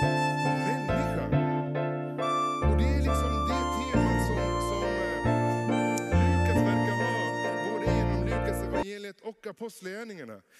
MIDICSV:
0, 0, Header, 1, 7, 480
1, 0, Start_track
1, 0, Tempo, 872093
1, 2172, Time_signature, 12, 3, 24, 8
1, 4858, End_track
2, 0, Start_track
2, 0, Title_t, "Harmonica"
2, 0, Program_c, 0, 22
2, 0, Note_on_c, 0, 81, 105
2, 713, Note_off_c, 0, 81, 0
2, 1220, Note_on_c, 0, 86, 91
2, 1449, Note_off_c, 0, 86, 0
2, 1697, Note_on_c, 0, 86, 81
2, 1927, Note_off_c, 0, 86, 0
2, 1938, Note_on_c, 0, 84, 85
2, 2168, Note_off_c, 0, 84, 0
2, 2178, Note_on_c, 0, 82, 85
2, 2415, Note_on_c, 0, 84, 85
2, 2423, Note_off_c, 0, 82, 0
2, 2666, Note_on_c, 0, 82, 83
2, 2674, Note_off_c, 0, 84, 0
2, 2904, Note_on_c, 0, 81, 88
2, 2912, Note_off_c, 0, 82, 0
2, 3131, Note_off_c, 0, 81, 0
2, 3143, Note_on_c, 0, 79, 84
2, 3383, Note_on_c, 0, 81, 84
2, 3392, Note_off_c, 0, 79, 0
2, 3615, Note_on_c, 0, 82, 101
2, 3623, Note_off_c, 0, 81, 0
2, 4552, Note_off_c, 0, 82, 0
2, 4820, Note_on_c, 0, 82, 89
2, 4858, Note_off_c, 0, 82, 0
2, 4858, End_track
3, 0, Start_track
3, 0, Title_t, "Grand piano"
3, 0, Program_c, 1, 0
3, 11, Note_on_c, 1, 65, 53
3, 13, Note_on_c, 1, 69, 50
3, 16, Note_on_c, 1, 76, 55
3, 17, Note_on_c, 1, 72, 48
3, 191, Note_off_c, 1, 65, 0
3, 192, Note_off_c, 1, 69, 0
3, 194, Note_off_c, 1, 72, 0
3, 194, Note_off_c, 1, 76, 0
3, 247, Note_on_c, 1, 72, 43
3, 249, Note_on_c, 1, 65, 50
3, 249, Note_on_c, 1, 79, 58
3, 250, Note_on_c, 1, 69, 46
3, 429, Note_off_c, 1, 72, 0
3, 430, Note_off_c, 1, 65, 0
3, 430, Note_off_c, 1, 69, 0
3, 430, Note_off_c, 1, 79, 0
3, 486, Note_on_c, 1, 65, 70
3, 488, Note_on_c, 1, 72, 63
3, 488, Note_on_c, 1, 76, 69
3, 489, Note_on_c, 1, 69, 59
3, 669, Note_off_c, 1, 65, 0
3, 670, Note_off_c, 1, 69, 0
3, 670, Note_off_c, 1, 72, 0
3, 670, Note_off_c, 1, 76, 0
3, 726, Note_on_c, 1, 69, 54
3, 727, Note_on_c, 1, 65, 65
3, 728, Note_on_c, 1, 72, 60
3, 731, Note_on_c, 1, 76, 66
3, 909, Note_off_c, 1, 65, 0
3, 909, Note_off_c, 1, 69, 0
3, 910, Note_off_c, 1, 72, 0
3, 911, Note_off_c, 1, 76, 0
3, 961, Note_on_c, 1, 65, 63
3, 963, Note_on_c, 1, 72, 54
3, 964, Note_on_c, 1, 69, 58
3, 965, Note_on_c, 1, 76, 63
3, 1147, Note_off_c, 1, 65, 0
3, 1147, Note_off_c, 1, 72, 0
3, 1148, Note_off_c, 1, 69, 0
3, 1149, Note_off_c, 1, 76, 0
3, 1202, Note_on_c, 1, 65, 54
3, 1202, Note_on_c, 1, 69, 47
3, 1202, Note_on_c, 1, 72, 49
3, 1202, Note_on_c, 1, 76, 60
3, 1387, Note_off_c, 1, 65, 0
3, 1387, Note_off_c, 1, 69, 0
3, 1387, Note_off_c, 1, 72, 0
3, 1387, Note_off_c, 1, 76, 0
3, 1442, Note_on_c, 1, 69, 48
3, 1442, Note_on_c, 1, 72, 48
3, 1442, Note_on_c, 1, 74, 56
3, 1443, Note_on_c, 1, 65, 49
3, 1627, Note_off_c, 1, 69, 0
3, 1627, Note_off_c, 1, 72, 0
3, 1627, Note_off_c, 1, 74, 0
3, 1628, Note_off_c, 1, 65, 0
3, 1686, Note_on_c, 1, 69, 49
3, 1687, Note_on_c, 1, 76, 54
3, 1688, Note_on_c, 1, 72, 46
3, 1689, Note_on_c, 1, 65, 55
3, 1869, Note_off_c, 1, 69, 0
3, 1869, Note_off_c, 1, 76, 0
3, 1870, Note_off_c, 1, 65, 0
3, 1870, Note_off_c, 1, 72, 0
3, 1922, Note_on_c, 1, 69, 41
3, 1923, Note_on_c, 1, 72, 44
3, 1924, Note_on_c, 1, 65, 51
3, 1924, Note_on_c, 1, 77, 55
3, 2107, Note_off_c, 1, 69, 0
3, 2108, Note_off_c, 1, 65, 0
3, 2108, Note_off_c, 1, 72, 0
3, 2108, Note_off_c, 1, 77, 0
3, 2163, Note_on_c, 1, 65, 63
3, 2165, Note_on_c, 1, 57, 53
3, 2165, Note_on_c, 1, 72, 55
3, 2165, Note_on_c, 1, 74, 65
3, 2348, Note_off_c, 1, 65, 0
3, 2349, Note_off_c, 1, 57, 0
3, 2349, Note_off_c, 1, 72, 0
3, 2349, Note_off_c, 1, 74, 0
3, 2404, Note_on_c, 1, 69, 48
3, 2406, Note_on_c, 1, 65, 55
3, 2406, Note_on_c, 1, 72, 49
3, 2408, Note_on_c, 1, 74, 58
3, 2588, Note_off_c, 1, 69, 0
3, 2589, Note_off_c, 1, 65, 0
3, 2589, Note_off_c, 1, 72, 0
3, 2590, Note_off_c, 1, 74, 0
3, 2650, Note_on_c, 1, 72, 48
3, 2651, Note_on_c, 1, 65, 52
3, 2652, Note_on_c, 1, 57, 47
3, 2653, Note_on_c, 1, 74, 58
3, 2831, Note_off_c, 1, 72, 0
3, 2832, Note_off_c, 1, 57, 0
3, 2832, Note_off_c, 1, 65, 0
3, 2833, Note_off_c, 1, 74, 0
3, 2888, Note_on_c, 1, 65, 51
3, 2889, Note_on_c, 1, 69, 49
3, 2891, Note_on_c, 1, 72, 49
3, 2893, Note_on_c, 1, 76, 59
3, 3070, Note_off_c, 1, 65, 0
3, 3071, Note_off_c, 1, 69, 0
3, 3072, Note_off_c, 1, 72, 0
3, 3073, Note_off_c, 1, 76, 0
3, 3128, Note_on_c, 1, 65, 51
3, 3128, Note_on_c, 1, 69, 48
3, 3130, Note_on_c, 1, 74, 57
3, 3132, Note_on_c, 1, 72, 50
3, 3310, Note_off_c, 1, 65, 0
3, 3310, Note_off_c, 1, 69, 0
3, 3311, Note_off_c, 1, 74, 0
3, 3312, Note_off_c, 1, 72, 0
3, 3365, Note_on_c, 1, 69, 52
3, 3366, Note_on_c, 1, 65, 54
3, 3368, Note_on_c, 1, 72, 53
3, 3368, Note_on_c, 1, 74, 61
3, 3549, Note_off_c, 1, 65, 0
3, 3549, Note_off_c, 1, 69, 0
3, 3550, Note_off_c, 1, 72, 0
3, 3550, Note_off_c, 1, 74, 0
3, 3610, Note_on_c, 1, 65, 50
3, 3611, Note_on_c, 1, 57, 52
3, 3611, Note_on_c, 1, 72, 48
3, 3611, Note_on_c, 1, 74, 62
3, 3791, Note_off_c, 1, 65, 0
3, 3792, Note_off_c, 1, 57, 0
3, 3792, Note_off_c, 1, 72, 0
3, 3792, Note_off_c, 1, 74, 0
3, 3852, Note_on_c, 1, 57, 49
3, 3852, Note_on_c, 1, 65, 54
3, 3852, Note_on_c, 1, 72, 52
3, 3855, Note_on_c, 1, 74, 58
3, 4032, Note_off_c, 1, 57, 0
3, 4032, Note_off_c, 1, 65, 0
3, 4032, Note_off_c, 1, 72, 0
3, 4033, Note_off_c, 1, 74, 0
3, 4093, Note_on_c, 1, 65, 58
3, 4096, Note_on_c, 1, 57, 49
3, 4096, Note_on_c, 1, 72, 49
3, 4097, Note_on_c, 1, 74, 56
3, 4273, Note_off_c, 1, 65, 0
3, 4274, Note_off_c, 1, 57, 0
3, 4274, Note_off_c, 1, 72, 0
3, 4275, Note_off_c, 1, 74, 0
3, 4331, Note_on_c, 1, 65, 59
3, 4332, Note_on_c, 1, 72, 59
3, 4334, Note_on_c, 1, 57, 60
3, 4334, Note_on_c, 1, 74, 71
3, 4512, Note_off_c, 1, 65, 0
3, 4512, Note_off_c, 1, 72, 0
3, 4513, Note_off_c, 1, 57, 0
3, 4513, Note_off_c, 1, 74, 0
3, 4574, Note_on_c, 1, 69, 60
3, 4575, Note_on_c, 1, 65, 63
3, 4576, Note_on_c, 1, 72, 61
3, 4576, Note_on_c, 1, 74, 68
3, 4753, Note_off_c, 1, 69, 0
3, 4754, Note_off_c, 1, 65, 0
3, 4754, Note_off_c, 1, 72, 0
3, 4754, Note_off_c, 1, 74, 0
3, 4809, Note_on_c, 1, 65, 50
3, 4810, Note_on_c, 1, 72, 47
3, 4811, Note_on_c, 1, 57, 49
3, 4812, Note_on_c, 1, 74, 53
3, 4858, Note_off_c, 1, 57, 0
3, 4858, Note_off_c, 1, 65, 0
3, 4858, Note_off_c, 1, 72, 0
3, 4858, Note_off_c, 1, 74, 0
3, 4858, End_track
4, 0, Start_track
4, 0, Title_t, "Clean electric guitar"
4, 0, Program_c, 2, 27
4, 0, Note_on_c, 2, 69, 46
4, 12, Note_on_c, 2, 65, 48
4, 21, Note_on_c, 2, 60, 42
4, 150, Note_off_c, 2, 69, 0
4, 156, Note_off_c, 2, 65, 0
4, 160, Note_off_c, 2, 60, 0
4, 238, Note_on_c, 2, 50, 52
4, 248, Note_on_c, 2, 60, 60
4, 250, Note_on_c, 2, 65, 62
4, 258, Note_on_c, 2, 69, 64
4, 389, Note_off_c, 2, 50, 0
4, 394, Note_off_c, 2, 60, 0
4, 395, Note_off_c, 2, 65, 0
4, 398, Note_off_c, 2, 69, 0
4, 724, Note_on_c, 2, 50, 74
4, 728, Note_on_c, 2, 60, 80
4, 732, Note_on_c, 2, 65, 76
4, 733, Note_on_c, 2, 69, 92
4, 872, Note_off_c, 2, 50, 0
4, 874, Note_off_c, 2, 60, 0
4, 876, Note_off_c, 2, 65, 0
4, 876, Note_off_c, 2, 69, 0
4, 1438, Note_on_c, 2, 69, 47
4, 1450, Note_on_c, 2, 65, 45
4, 1457, Note_on_c, 2, 60, 42
4, 1589, Note_off_c, 2, 69, 0
4, 1595, Note_off_c, 2, 65, 0
4, 1599, Note_off_c, 2, 60, 0
4, 1922, Note_on_c, 2, 69, 47
4, 1933, Note_on_c, 2, 65, 41
4, 1943, Note_on_c, 2, 60, 42
4, 2071, Note_off_c, 2, 69, 0
4, 2077, Note_off_c, 2, 65, 0
4, 2082, Note_off_c, 2, 60, 0
4, 2168, Note_on_c, 2, 58, 64
4, 2173, Note_on_c, 2, 62, 77
4, 2178, Note_on_c, 2, 65, 71
4, 2180, Note_on_c, 2, 69, 72
4, 2314, Note_off_c, 2, 58, 0
4, 2317, Note_off_c, 2, 62, 0
4, 2319, Note_off_c, 2, 65, 0
4, 2320, Note_off_c, 2, 69, 0
4, 2883, Note_on_c, 2, 69, 50
4, 2894, Note_on_c, 2, 65, 43
4, 2901, Note_on_c, 2, 62, 39
4, 3032, Note_off_c, 2, 69, 0
4, 3037, Note_off_c, 2, 65, 0
4, 3041, Note_off_c, 2, 62, 0
4, 3121, Note_on_c, 2, 58, 60
4, 3130, Note_on_c, 2, 62, 64
4, 3136, Note_on_c, 2, 65, 65
4, 3139, Note_on_c, 2, 69, 58
4, 3271, Note_off_c, 2, 58, 0
4, 3275, Note_off_c, 2, 62, 0
4, 3278, Note_off_c, 2, 65, 0
4, 3280, Note_off_c, 2, 69, 0
4, 3603, Note_on_c, 2, 58, 60
4, 3608, Note_on_c, 2, 62, 68
4, 3611, Note_on_c, 2, 65, 74
4, 3616, Note_on_c, 2, 69, 76
4, 3752, Note_off_c, 2, 58, 0
4, 3754, Note_off_c, 2, 62, 0
4, 3755, Note_off_c, 2, 65, 0
4, 3758, Note_off_c, 2, 69, 0
4, 4323, Note_on_c, 2, 69, 53
4, 4336, Note_on_c, 2, 65, 56
4, 4343, Note_on_c, 2, 62, 49
4, 4472, Note_off_c, 2, 69, 0
4, 4478, Note_off_c, 2, 65, 0
4, 4482, Note_off_c, 2, 62, 0
4, 4802, Note_on_c, 2, 69, 49
4, 4814, Note_on_c, 2, 65, 44
4, 4820, Note_on_c, 2, 62, 41
4, 4858, Note_off_c, 2, 62, 0
4, 4858, Note_off_c, 2, 65, 0
4, 4858, Note_off_c, 2, 69, 0
4, 4858, End_track
5, 0, Start_track
5, 0, Title_t, "Tonewheel organ"
5, 0, Program_c, 3, 16
5, 0, Note_on_c, 3, 60, 65
5, 0, Note_on_c, 3, 62, 60
5, 0, Note_on_c, 3, 65, 63
5, 0, Note_on_c, 3, 69, 66
5, 2148, Note_off_c, 3, 60, 0
5, 2148, Note_off_c, 3, 62, 0
5, 2148, Note_off_c, 3, 65, 0
5, 2150, Note_off_c, 3, 69, 0
5, 2160, Note_on_c, 3, 82, 57
5, 2161, Note_on_c, 3, 51, 58
5, 2161, Note_on_c, 3, 62, 58
5, 2163, Note_on_c, 3, 54, 58
5, 2391, Note_off_c, 3, 62, 0
5, 2395, Note_on_c, 3, 65, 64
5, 2397, Note_on_c, 3, 53, 58
5, 2397, Note_on_c, 3, 62, 64
5, 2406, Note_off_c, 3, 82, 0
5, 2407, Note_off_c, 3, 51, 0
5, 2408, Note_off_c, 3, 54, 0
5, 4858, Note_off_c, 3, 53, 0
5, 4858, Note_off_c, 3, 62, 0
5, 4858, Note_off_c, 3, 65, 0
5, 4858, End_track
6, 0, Start_track
6, 0, Title_t, "Accordion"
6, 0, Program_c, 4, 21
6, 2169, Note_on_c, 4, 62, 74
6, 2172, Note_on_c, 4, 58, 64
6, 4858, Note_off_c, 4, 58, 0
6, 4858, Note_off_c, 4, 62, 0
6, 4858, End_track
7, 0, Start_track
7, 0, Title_t, "Fingered electric bass"
7, 0, Program_c, 5, 33
7, 8, Note_on_c, 5, 50, 94
7, 468, Note_off_c, 5, 50, 0
7, 491, Note_on_c, 5, 33, 84
7, 712, Note_off_c, 5, 33, 0
7, 729, Note_on_c, 5, 50, 90
7, 1429, Note_off_c, 5, 50, 0
7, 1449, Note_on_c, 5, 38, 94
7, 2149, Note_off_c, 5, 38, 0
7, 2171, Note_on_c, 5, 34, 91
7, 2870, Note_off_c, 5, 34, 0
7, 2888, Note_on_c, 5, 46, 83
7, 3348, Note_off_c, 5, 46, 0
7, 3370, Note_on_c, 5, 41, 89
7, 3592, Note_off_c, 5, 41, 0
7, 3610, Note_on_c, 5, 46, 85
7, 4309, Note_off_c, 5, 46, 0
7, 4328, Note_on_c, 5, 34, 99
7, 4858, Note_off_c, 5, 34, 0
7, 4858, End_track
0, 0, End_of_file